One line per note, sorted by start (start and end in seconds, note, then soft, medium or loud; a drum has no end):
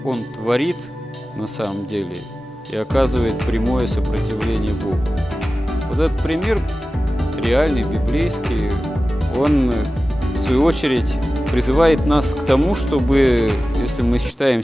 0.00 2.62 B2 medium
0.00 2.90 D3 medium
0.00 2.62 A3 medium
0.00 2.63 C#4 medium
0.00 2.63 D4 medium
0.00 2.63 F#4 medium
0.00 4.51 B4 medium
0.00 4.43 A5 medium
0.13 open hi-hat medium
0.64 open hi-hat medium
1.14 open hi-hat loud
1.64 open hi-hat medium
1.90 open hi-hat medium
2.15 open hi-hat medium
2.65 open hi-hat loud
2.90 3.00 G3 loud
2.90 3.00 B3 medium
2.90 2.94 D4 medium
2.90 14.30 D4 medium
2.90 3.01 D4 medium
2.90 3.01 F#4 loud
2.90 kick loud
2.90 crash loud
3.03 3.26 G3 medium
3.03 3.26 B3 medium
3.03 3.26 D4 medium
3.03 3.07 F#4 loud
3.03 3.26 A4 loud
3.03 12.72 E5 medium
3.03 closed hi-hat soft
3.03 muted conga medium
3.11 10.72 G4 medium
3.16 3.63 E2 loud
3.16 3.20 B4 loud
3.16 open hi-hat loud
3.16 high conga loud
3.28 3.63 G3 medium
3.28 3.63 B3 medium
3.28 3.63 D4 medium
3.28 3.33 E4 medium
3.28 3.63 A4 medium
3.28 closed hi-hat medium
3.28 low conga medium
3.40 3.47 F#4 medium
3.40 11.81 F#5 medium
3.40 kick loud
3.40 clap loud
3.54 3.63 E4 loud
3.66 4.13 B1 medium
3.66 3.88 G3 medium
3.66 3.88 B3 medium
3.66 3.89 D4 medium
3.66 3.89 F#4 medium
3.66 3.76 D5 medium
3.66 open hi-hat loud
3.80 3.85 E4 medium
3.80 closed hi-hat medium
3.80 high conga medium
3.91 4.39 G3 medium
3.91 4.39 B3 medium
3.91 3.98 D4 medium
3.91 4.39 D4 medium
3.91 4.39 A4 loud
3.91 kick loud
4.05 4.08 D4 medium
4.05 closed hi-hat medium
4.05 low conga loud
4.16 4.27 A2 loud
4.16 4.20 G4 loud
4.16 clap soft
4.16 open hi-hat loud
4.30 4.38 D4 medium
4.30 closed hi-hat medium
4.41 4.89 G3 loud
4.41 4.89 B3 medium
4.41 4.89 D4 medium
4.41 4.46 D4 medium
4.41 4.90 F#4 loud
4.41 kick loud
4.41 clap loud
4.55 4.59 F#4 loud
4.55 closed hi-hat medium
4.55 high conga medium
4.67 5.14 E2 medium
4.67 4.71 B4 loud
4.67 open hi-hat loud
4.80 4.84 E4 medium
4.80 closed hi-hat medium
4.80 muted conga medium
4.92 5.02 G3 medium
4.92 5.02 B3 medium
4.92 5.02 D4 medium
4.92 4.99 F#4 medium
4.92 5.03 F#4 loud
4.92 kick loud
5.05 5.14 G3 medium
5.05 5.14 B3 medium
5.05 5.15 D4 medium
5.05 5.14 E4 loud
5.05 5.15 A4 medium
5.05 closed hi-hat soft
5.17 5.64 E2 loud
5.17 5.27 D5 medium
5.17 open hi-hat loud
5.17 high conga loud
5.30 5.65 G3 medium
5.30 5.65 B3 medium
5.30 5.65 D4 medium
5.30 5.36 E4 medium
5.30 5.65 G4 medium
5.30 clap soft
5.30 closed hi-hat medium
5.30 low conga medium
5.42 5.49 D4 medium
5.42 kick loud
5.42 clap loud
5.56 5.59 D4 medium
5.67 6.15 B1 medium
5.67 5.78 G3 medium
5.67 5.78 B3 medium
5.67 5.78 D4 medium
5.67 5.78 F#4 loud
5.67 5.72 G4 loud
5.67 open hi-hat loud
5.81 5.90 D4 medium
5.81 closed hi-hat medium
5.81 high conga medium
5.93 5.97 D4 medium
5.93 kick loud
5.93 open hi-hat medium
6.06 6.10 F#4 loud
6.06 closed hi-hat medium
6.06 low conga loud
6.18 6.53 E2 medium
6.18 6.22 B4 loud
6.18 open hi-hat loud
6.32 6.35 E4 medium
6.32 closed hi-hat medium
6.43 6.50 F#4 medium
6.43 kick loud
6.43 clap loud
6.57 7.16 E2 medium
6.57 6.65 E4 loud
6.57 closed hi-hat medium
6.57 high conga loud
6.69 6.78 D5 medium
6.69 open hi-hat loud
6.82 6.88 E4 medium
6.82 closed hi-hat medium
6.93 7.04 G3 loud
6.93 7.04 B3 medium
6.93 7.00 D4 medium
6.93 7.04 D4 loud
6.93 7.04 F#4 loud
6.93 kick loud
7.07 7.29 G3 loud
7.07 7.29 B3 medium
7.07 7.11 D4 medium
7.07 7.29 D4 medium
7.07 7.30 A4 loud
7.07 closed hi-hat soft
7.07 muted conga medium
7.19 7.66 E2 loud
7.19 7.23 G4 loud
7.19 open hi-hat loud
7.19 high conga loud
7.32 7.66 G3 medium
7.32 7.67 B3 medium
7.32 7.41 D4 medium
7.32 7.67 D4 medium
7.32 7.67 A4 medium
7.32 closed hi-hat medium
7.32 low conga medium
7.44 7.48 D4 medium
7.44 kick loud
7.44 clap loud
7.58 7.61 F#4 loud
7.69 8.16 B1 loud
7.69 7.92 G3 medium
7.69 7.92 B3 medium
7.69 7.92 D4 medium
7.69 7.92 F#4 medium
7.69 7.73 B4 loud
7.69 open hi-hat loud
7.83 7.86 E4 medium
7.83 closed hi-hat medium
7.83 high conga medium
7.94 8.42 G3 medium
7.94 8.42 B3 medium
7.94 8.42 D4 medium
7.94 8.01 F#4 medium
7.94 8.43 A4 loud
7.94 kick loud
8.08 8.17 E4 loud
8.08 closed hi-hat medium
8.08 low conga medium
8.20 8.31 A2 loud
8.20 8.29 D5 medium
8.20 clap soft
8.20 open hi-hat loud
8.33 8.39 E4 medium
8.33 closed hi-hat medium
8.45 8.92 G3 loud
8.45 8.93 B3 medium
8.45 8.52 D4 medium
8.45 8.93 D4 medium
8.45 8.93 F#4 loud
8.45 kick loud
8.45 clap loud
8.58 8.62 D4 medium
8.58 closed hi-hat medium
8.58 high conga medium
8.70 9.17 E2 medium
8.70 8.74 G4 loud
8.70 open hi-hat loud
8.84 8.92 D4 medium
8.84 closed hi-hat medium
8.84 muted conga medium
8.95 9.06 G3 medium
8.95 9.06 B3 medium
8.95 8.99 D4 medium
8.95 9.06 D4 medium
8.95 9.06 F#4 medium
8.95 kick loud
9.09 9.18 G3 medium
9.09 9.18 B3 medium
9.09 9.18 D4 medium
9.09 9.12 F#4 loud
9.09 9.18 A4 medium
9.09 closed hi-hat soft
9.21 9.68 E2 loud
9.21 9.25 B4 loud
9.21 open hi-hat loud
9.21 high conga loud
9.34 9.68 G3 medium
9.34 9.68 B3 medium
9.34 9.68 D4 medium
9.34 9.38 E4 medium
9.34 9.69 G4 medium
9.34 clap soft
9.34 closed hi-hat medium
9.34 low conga medium
9.46 9.52 F#4 medium
9.46 kick loud
9.46 clap loud
9.60 9.68 E4 loud
9.71 10.18 B1 medium
9.71 9.81 G3 loud
9.71 9.81 B3 medium
9.71 9.81 D4 medium
9.71 9.82 F#4 loud
9.71 9.81 D5 medium
9.71 open hi-hat loud
9.85 9.90 E4 medium
9.85 closed hi-hat medium
9.85 high conga medium
9.96 10.03 D4 medium
9.96 kick loud
9.96 open hi-hat medium
10.10 10.13 D4 medium
10.10 closed hi-hat medium
10.10 low conga medium
10.21 10.33 E2 loud
10.21 10.33 G3 loud
10.21 10.33 B3 medium
10.21 10.33 D4 medium
10.21 10.31 F#4 medium
10.21 10.33 F#4 loud
10.21 open hi-hat loud
10.35 10.45 B1 loud
10.35 10.70 G3 medium
10.35 10.71 B3 medium
10.35 10.71 D4 medium
10.35 10.38 F#4 medium
10.35 10.71 G4 medium
10.35 closed hi-hat medium
10.47 10.53 E4 medium
10.47 kick loud
10.47 clap loud
10.60 10.66 D4 medium
10.60 closed hi-hat soft
10.60 high conga loud
10.72 10.82 C#4 medium
10.72 open hi-hat loud
10.83 10.91 A4 medium
10.83 14.30 C#5 medium
10.83 closed hi-hat medium
10.94 11.07 A3 loud
10.94 11.07 C#4 medium
10.94 11.01 C#4 medium
10.94 11.07 D4 medium
10.94 11.08 F#4 loud
10.94 14.30 B4 medium
10.94 kick loud
10.94 ride medium
11.10 11.32 A3 loud
11.10 11.33 C#4 medium
11.10 11.19 C#4 medium
11.10 11.33 D4 medium
11.10 11.33 A4 loud
11.10 closed hi-hat soft
11.10 muted conga medium
11.22 11.69 B1 loud
11.22 11.26 B4 loud
11.22 open hi-hat loud
11.22 high conga loud
11.35 11.70 A3 medium
11.35 11.70 C#4 medium
11.35 11.39 D4 medium
11.35 11.70 D4 medium
11.35 11.70 A4 medium
11.35 closed hi-hat medium
11.35 low conga medium
11.43 14.30 A4 medium
11.47 11.54 F#4 medium
11.47 kick loud
11.47 clap loud
11.47 ride medium
11.61 11.69 D4 loud
11.72 12.20 F#1 medium
11.72 11.95 A3 medium
11.72 11.95 C#4 medium
11.72 11.95 D4 medium
11.72 11.96 F#4 medium
11.72 11.82 C#5 medium
11.72 open hi-hat loud
11.86 11.92 D4 medium
11.86 closed hi-hat medium
11.86 high conga medium
11.98 12.45 A3 medium
11.98 12.46 C#4 medium
11.98 12.04 C#4 medium
11.98 12.46 D4 medium
11.98 12.46 A4 loud
11.98 kick loud
11.98 ride medium
12.12 12.15 C#4 medium
12.12 closed hi-hat soft
12.12 low conga medium
12.23 12.34 E2 loud
12.23 12.27 A4 loud
12.23 clap soft
12.23 open hi-hat loud
12.37 12.45 C#4 medium
12.37 closed hi-hat medium
12.48 12.96 A3 medium
12.48 12.96 C#4 medium
12.48 12.52 C#4 medium
12.48 12.96 D4 medium
12.48 12.96 F#4 loud
12.48 kick loud
12.48 clap loud
12.48 ride medium
12.62 12.70 C#4 medium
12.62 closed hi-hat medium
12.62 high conga medium
12.74 13.21 B1 medium
12.74 12.78 B4 loud
12.74 open hi-hat loud
12.87 12.91 D4 medium
12.87 closed hi-hat medium
12.87 muted conga medium
12.98 13.09 A3 medium
12.98 13.09 C#4 medium
12.98 13.09 D4 medium
12.98 13.05 F#4 medium
12.98 13.09 F#4 medium
12.98 kick loud
12.98 ride medium
13.12 13.21 A3 medium
13.12 13.21 C#4 medium
13.12 13.21 D4 loud
13.12 13.21 D4 medium
13.12 13.21 A4 medium
13.12 closed hi-hat soft
13.24 13.71 B1 loud
13.24 13.34 C#5 medium
13.24 open hi-hat loud
13.24 high conga medium
13.37 13.72 A3 medium
13.37 13.72 C#4 medium
13.37 13.43 D4 medium
13.37 13.72 D4 medium
13.37 13.72 G#4 medium
13.37 clap soft
13.37 closed hi-hat medium
13.37 low conga medium
13.49 13.56 C#4 medium
13.49 kick loud
13.49 clap loud
13.49 ride medium
13.63 13.66 C#4 medium
13.74 14.21 F#1 medium
13.74 13.84 A3 medium
13.74 13.85 C#4 medium
13.74 13.85 D4 medium
13.74 13.85 F#4 loud
13.74 13.78 A4 loud
13.74 open hi-hat loud
13.88 13.96 C#4 medium
13.88 closed hi-hat medium
13.88 high conga medium
14.00 14.04 C#4 medium
14.00 kick loud
14.00 open hi-hat medium
14.00 ride medium
14.13 14.22 C#4 medium
14.13 closed hi-hat soft
14.13 low conga loud
14.25 14.30 B1 medium
14.25 14.29 B4 loud
14.25 open hi-hat loud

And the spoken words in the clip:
он творит на самом деле и оказывает прямое сопротивление Богу. Вот этот пример реальный, библейский, он, в свою очередь, призывает нас к тому, чтобы, если мы считаем